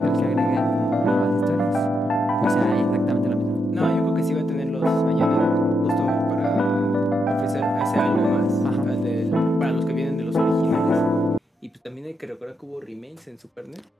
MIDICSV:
0, 0, Header, 1, 2, 480
1, 0, Start_track
1, 0, Key_signature, 0, "minor"
1, 0, Tempo, 689655
1, 743, Time_signature, 4, 2, 24, 8
1, 7919, End_track
2, 0, Start_track
2, 0, Title_t, "Tine electric piano"
2, 0, Program_c, 0, 4
2, 0, Control_c, 0, 64, 127
2, 0, Note_on_c, 0, 45, 91
2, 0, Note_on_c, 0, 53, 72
2, 0, Note_on_c, 0, 60, 79
2, 0, Note_on_c, 0, 62, 78
2, 0, Note_on_c, 0, 64, 79
2, 0, Note_on_c, 0, 71, 93
2, 262, Note_on_c, 0, 81, 72
2, 266, Note_on_c, 0, 77, 61
2, 389, Note_off_c, 0, 81, 0
2, 391, Note_off_c, 0, 77, 0
2, 395, Note_on_c, 0, 79, 73
2, 400, Note_on_c, 0, 76, 65
2, 624, Note_off_c, 0, 79, 0
2, 626, Note_off_c, 0, 76, 0
2, 635, Note_off_c, 0, 45, 0
2, 639, Note_off_c, 0, 53, 0
2, 642, Note_off_c, 0, 60, 0
2, 643, Note_on_c, 0, 77, 70
2, 645, Note_off_c, 0, 62, 0
2, 647, Note_on_c, 0, 74, 59
2, 648, Note_off_c, 0, 64, 0
2, 651, Note_off_c, 0, 71, 0
2, 722, Note_on_c, 0, 45, 80
2, 729, Note_on_c, 0, 55, 75
2, 734, Note_on_c, 0, 59, 77
2, 741, Note_on_c, 0, 62, 85
2, 747, Note_on_c, 0, 67, 76
2, 752, Control_c, 0, 64, 0
2, 753, Note_on_c, 0, 71, 95
2, 868, Note_off_c, 0, 77, 0
2, 870, Note_off_c, 0, 74, 0
2, 895, Control_c, 0, 64, 127
2, 989, Note_off_c, 0, 71, 0
2, 992, Note_on_c, 0, 74, 68
2, 996, Note_on_c, 0, 71, 55
2, 1106, Note_off_c, 0, 74, 0
2, 1110, Note_on_c, 0, 77, 68
2, 1114, Note_on_c, 0, 74, 60
2, 1116, Note_off_c, 0, 71, 0
2, 1215, Note_off_c, 0, 77, 0
2, 1216, Note_on_c, 0, 79, 78
2, 1217, Note_off_c, 0, 74, 0
2, 1220, Note_on_c, 0, 76, 62
2, 1371, Note_off_c, 0, 45, 0
2, 1374, Note_off_c, 0, 55, 0
2, 1377, Note_off_c, 0, 59, 0
2, 1380, Note_off_c, 0, 62, 0
2, 1383, Note_off_c, 0, 67, 0
2, 1448, Note_off_c, 0, 79, 0
2, 1450, Note_off_c, 0, 76, 0
2, 1462, Note_on_c, 0, 81, 70
2, 1466, Note_on_c, 0, 77, 60
2, 1589, Note_off_c, 0, 81, 0
2, 1591, Note_off_c, 0, 77, 0
2, 1593, Note_on_c, 0, 83, 65
2, 1598, Note_on_c, 0, 79, 54
2, 1687, Note_on_c, 0, 45, 85
2, 1694, Note_on_c, 0, 55, 78
2, 1700, Note_on_c, 0, 59, 86
2, 1706, Note_on_c, 0, 62, 85
2, 1712, Note_on_c, 0, 64, 93
2, 1713, Control_c, 0, 64, 0
2, 1718, Note_on_c, 0, 71, 107
2, 1809, Note_off_c, 0, 45, 0
2, 1814, Note_off_c, 0, 55, 0
2, 1817, Note_off_c, 0, 59, 0
2, 1817, Note_on_c, 0, 45, 90
2, 1821, Note_off_c, 0, 62, 0
2, 1823, Note_off_c, 0, 83, 0
2, 1824, Note_off_c, 0, 64, 0
2, 1824, Note_on_c, 0, 55, 87
2, 1825, Note_off_c, 0, 79, 0
2, 1827, Note_off_c, 0, 71, 0
2, 1830, Note_on_c, 0, 59, 77
2, 1836, Note_on_c, 0, 62, 81
2, 1843, Note_on_c, 0, 64, 74
2, 1849, Note_on_c, 0, 72, 76
2, 1851, Control_c, 0, 64, 127
2, 1883, Note_off_c, 0, 72, 0
2, 1894, Note_on_c, 0, 74, 85
2, 2558, Note_off_c, 0, 45, 0
2, 2562, Note_off_c, 0, 55, 0
2, 2564, Note_off_c, 0, 59, 0
2, 2568, Note_off_c, 0, 62, 0
2, 2571, Note_off_c, 0, 64, 0
2, 2596, Note_off_c, 0, 74, 0
2, 2643, Note_on_c, 0, 52, 80
2, 2651, Note_on_c, 0, 57, 83
2, 2659, Note_on_c, 0, 60, 81
2, 2667, Note_on_c, 0, 64, 74
2, 2673, Control_c, 0, 64, 0
2, 2674, Note_on_c, 0, 69, 94
2, 2777, Control_c, 0, 64, 127
2, 3291, Note_off_c, 0, 52, 0
2, 3295, Note_off_c, 0, 57, 0
2, 3299, Note_off_c, 0, 60, 0
2, 3303, Note_off_c, 0, 64, 0
2, 3307, Note_off_c, 0, 69, 0
2, 3357, Note_on_c, 0, 52, 95
2, 3365, Note_on_c, 0, 57, 78
2, 3372, Note_on_c, 0, 60, 83
2, 3381, Note_on_c, 0, 64, 79
2, 3388, Note_on_c, 0, 69, 98
2, 3609, Note_on_c, 0, 45, 92
2, 3610, Note_off_c, 0, 52, 0
2, 3613, Note_off_c, 0, 60, 0
2, 3614, Note_off_c, 0, 57, 0
2, 3615, Note_on_c, 0, 53, 80
2, 3622, Note_off_c, 0, 64, 0
2, 3622, Note_on_c, 0, 60, 90
2, 3626, Note_off_c, 0, 69, 0
2, 3628, Note_on_c, 0, 62, 92
2, 3633, Control_c, 0, 64, 0
2, 3634, Note_on_c, 0, 64, 79
2, 3640, Note_on_c, 0, 69, 104
2, 3721, Note_off_c, 0, 45, 0
2, 3728, Note_off_c, 0, 53, 0
2, 3729, Note_on_c, 0, 45, 91
2, 3734, Note_off_c, 0, 60, 0
2, 3736, Note_on_c, 0, 53, 73
2, 3740, Note_off_c, 0, 62, 0
2, 3742, Note_on_c, 0, 60, 75
2, 3745, Note_off_c, 0, 64, 0
2, 3748, Note_off_c, 0, 69, 0
2, 3748, Note_on_c, 0, 62, 77
2, 3755, Note_on_c, 0, 64, 78
2, 3761, Note_on_c, 0, 71, 92
2, 3767, Control_c, 0, 64, 127
2, 4101, Note_on_c, 0, 81, 73
2, 4106, Note_on_c, 0, 77, 64
2, 4228, Note_off_c, 0, 81, 0
2, 4231, Note_off_c, 0, 77, 0
2, 4232, Note_on_c, 0, 79, 72
2, 4237, Note_on_c, 0, 76, 64
2, 4462, Note_off_c, 0, 79, 0
2, 4465, Note_off_c, 0, 76, 0
2, 4474, Note_off_c, 0, 45, 0
2, 4478, Note_off_c, 0, 53, 0
2, 4481, Note_off_c, 0, 60, 0
2, 4483, Note_on_c, 0, 77, 71
2, 4484, Note_off_c, 0, 62, 0
2, 4487, Note_off_c, 0, 64, 0
2, 4487, Note_on_c, 0, 74, 58
2, 4490, Note_off_c, 0, 71, 0
2, 4560, Note_on_c, 0, 45, 81
2, 4566, Note_on_c, 0, 55, 75
2, 4573, Note_on_c, 0, 59, 81
2, 4579, Note_on_c, 0, 62, 80
2, 4585, Note_on_c, 0, 67, 76
2, 4592, Note_on_c, 0, 71, 98
2, 4593, Control_c, 0, 64, 0
2, 4708, Note_off_c, 0, 77, 0
2, 4710, Note_off_c, 0, 74, 0
2, 4736, Control_c, 0, 64, 127
2, 4828, Note_off_c, 0, 71, 0
2, 4833, Note_on_c, 0, 74, 64
2, 4837, Note_on_c, 0, 71, 55
2, 4949, Note_off_c, 0, 74, 0
2, 4953, Note_on_c, 0, 77, 67
2, 4957, Note_off_c, 0, 71, 0
2, 4957, Note_on_c, 0, 74, 60
2, 5057, Note_off_c, 0, 77, 0
2, 5058, Note_on_c, 0, 79, 80
2, 5059, Note_off_c, 0, 74, 0
2, 5061, Note_on_c, 0, 76, 63
2, 5210, Note_off_c, 0, 45, 0
2, 5213, Note_off_c, 0, 55, 0
2, 5216, Note_off_c, 0, 59, 0
2, 5219, Note_off_c, 0, 62, 0
2, 5222, Note_off_c, 0, 67, 0
2, 5288, Note_off_c, 0, 79, 0
2, 5290, Note_off_c, 0, 76, 0
2, 5305, Note_on_c, 0, 81, 69
2, 5308, Note_on_c, 0, 77, 62
2, 5431, Note_off_c, 0, 81, 0
2, 5432, Note_off_c, 0, 77, 0
2, 5435, Note_on_c, 0, 83, 66
2, 5439, Note_on_c, 0, 79, 55
2, 5532, Note_on_c, 0, 45, 88
2, 5538, Note_on_c, 0, 55, 80
2, 5544, Note_on_c, 0, 59, 83
2, 5551, Note_on_c, 0, 62, 87
2, 5552, Control_c, 0, 64, 0
2, 5557, Note_on_c, 0, 64, 96
2, 5564, Note_on_c, 0, 71, 102
2, 5653, Note_off_c, 0, 45, 0
2, 5657, Note_off_c, 0, 55, 0
2, 5660, Note_off_c, 0, 59, 0
2, 5663, Note_off_c, 0, 62, 0
2, 5663, Note_off_c, 0, 83, 0
2, 5663, Note_on_c, 0, 45, 86
2, 5666, Note_off_c, 0, 64, 0
2, 5666, Note_off_c, 0, 79, 0
2, 5669, Note_off_c, 0, 71, 0
2, 5669, Note_on_c, 0, 55, 84
2, 5675, Note_on_c, 0, 59, 75
2, 5681, Note_on_c, 0, 62, 78
2, 5687, Control_c, 0, 64, 127
2, 5687, Note_on_c, 0, 64, 72
2, 5694, Note_on_c, 0, 72, 77
2, 5726, Note_off_c, 0, 72, 0
2, 5739, Note_on_c, 0, 74, 89
2, 6401, Note_off_c, 0, 45, 0
2, 6404, Note_off_c, 0, 55, 0
2, 6407, Note_off_c, 0, 59, 0
2, 6410, Note_off_c, 0, 62, 0
2, 6413, Note_off_c, 0, 64, 0
2, 6439, Note_off_c, 0, 74, 0
2, 6484, Note_on_c, 0, 52, 83
2, 6492, Note_on_c, 0, 57, 82
2, 6500, Note_on_c, 0, 60, 78
2, 6508, Note_on_c, 0, 64, 74
2, 6512, Control_c, 0, 64, 0
2, 6515, Note_on_c, 0, 69, 92
2, 6623, Control_c, 0, 64, 127
2, 7132, Note_off_c, 0, 52, 0
2, 7136, Note_off_c, 0, 57, 0
2, 7140, Note_off_c, 0, 60, 0
2, 7144, Note_off_c, 0, 64, 0
2, 7147, Note_off_c, 0, 69, 0
2, 7201, Note_on_c, 0, 52, 93
2, 7208, Note_on_c, 0, 57, 79
2, 7216, Note_on_c, 0, 60, 81
2, 7224, Note_on_c, 0, 64, 82
2, 7232, Note_on_c, 0, 69, 100
2, 7451, Note_on_c, 0, 45, 94
2, 7452, Note_off_c, 0, 52, 0
2, 7455, Note_off_c, 0, 60, 0
2, 7456, Note_off_c, 0, 57, 0
2, 7458, Note_on_c, 0, 53, 80
2, 7464, Note_off_c, 0, 64, 0
2, 7464, Note_on_c, 0, 60, 87
2, 7468, Note_off_c, 0, 69, 0
2, 7469, Note_on_c, 0, 62, 89
2, 7474, Control_c, 0, 64, 0
2, 7476, Note_on_c, 0, 64, 79
2, 7483, Note_on_c, 0, 69, 106
2, 7563, Note_off_c, 0, 45, 0
2, 7570, Note_off_c, 0, 53, 0
2, 7571, Note_on_c, 0, 45, 91
2, 7575, Note_off_c, 0, 60, 0
2, 7578, Note_on_c, 0, 53, 76
2, 7582, Note_off_c, 0, 62, 0
2, 7584, Note_on_c, 0, 60, 76
2, 7586, Note_off_c, 0, 64, 0
2, 7589, Note_off_c, 0, 69, 0
2, 7590, Note_on_c, 0, 62, 78
2, 7596, Control_c, 0, 64, 127
2, 7597, Note_on_c, 0, 64, 76
2, 7603, Note_on_c, 0, 71, 93
2, 7919, Note_off_c, 0, 45, 0
2, 7919, Note_off_c, 0, 53, 0
2, 7919, Note_off_c, 0, 60, 0
2, 7919, Note_off_c, 0, 62, 0
2, 7919, Note_off_c, 0, 64, 0
2, 7919, Note_off_c, 0, 71, 0
2, 7919, End_track
0, 0, End_of_file